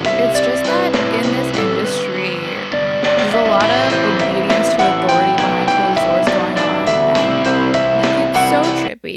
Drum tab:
CC |------------|------------|x-----------|------------|
HH |x-x-x-x-x-x-|------------|--x-x-x-x-x-|x-x-x-x-x-x-|
SD |------o-----|--------oo--|------o-----|------o-----|
FT |------------|-----------o|------------|------------|
BD |o-----------|------o---o-|o---o-------|o---o-------|

CC |------------|
HH |x-x-x-x-x-x-|
SD |------o-----|
FT |------------|
BD |o---o-------|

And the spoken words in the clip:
It's just that in this industry, there's a lot of obedience to authority behind closed doors going on, and like it's so trippy.